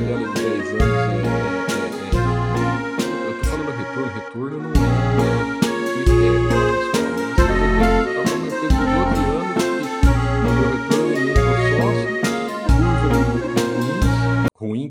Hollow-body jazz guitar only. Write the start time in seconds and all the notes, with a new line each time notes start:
Already playing: G#3 A#3 C#4 F4
0.35 G#3 A#3 C#4 F4
1.23 G#3 A#3 C#4 F4
1.68 G#3 A#3 C#4 F4
2.54 A#3 C4 C#4 F4
2.98 A#3 C4 C#4 F4
5.18 A#3 C#4 F4 G#4 A#4
5.62 A#3 C#4 F4 G#4 A#4
6.50 A#3 C#4 F4 G#4 A#4
6.93 A#3 C#4 F4 G#4 A#4
7.80 A3 C4 F4 A4 C5
8.24 A3 C4 F4 A4 C5
9.11 A3 C4 F4 A4 C5
9.56 A3 C4 F4 A4 C5
10.45 A#3 C#4 F4 G#4 A#4
10.90 A#3 C#4 F4 G#4 A#4
11.78 A#3 C#4 F4 G#4 A#4
12.23 A#3 C#4 F4 G#4 A#4
13.10 A#3 C4 C#4 F4 A#4
13.56 A#3 C4 C#4 F4 A#4
14.44 A#3 C#4